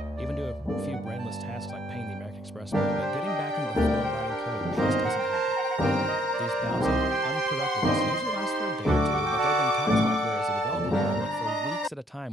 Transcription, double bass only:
Already playing: D2
0.66 G1
2.72 G1
3.75 D2
4.52 F1
4.78 G1
5.79 G1
6.57 A#1
6.82 C2
7.83 G1
8.85 D2
9.89 A1
10.66 F1
10.92 G1

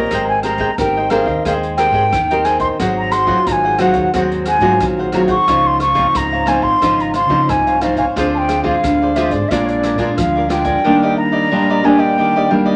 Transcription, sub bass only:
0.11 G#1
0.79 G#1
1.23 D#2
1.45 D#2
1.90 G#2
2.13 D#2
2.80 G#1
3.47 G#1
3.91 D#2
4.14 D#2
4.58 G#2
4.81 A#1
5.48 C#2
6.15 C#2
6.59 G#1
6.82 G#1
7.26 C#3
7.49 C2
8.17 D2
8.84 D2
9.28 G#2
9.51 A#1
9.95 A#2
10.18 D2

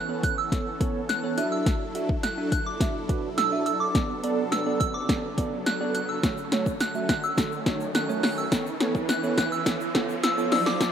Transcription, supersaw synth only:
Already playing: E3 B3 C#4 A4
1.37 F#3 D4 E4
3.95 F#3 B3
6.23 A3 C#4
8.52 E3 B3
10.52 F#3 D4 E4

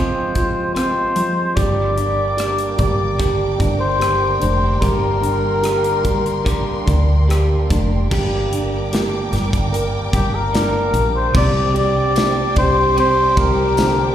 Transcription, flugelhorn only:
Already playing: C5
0.75 C5
1.56 D5
2.78 D5
3.80 C5
4.42 C5
4.81 A#4
10.14 G4
10.35 A#4
11.15 C5
11.36 D5
11.77 D5
12.58 C5
12.99 C5
13.39 A#4

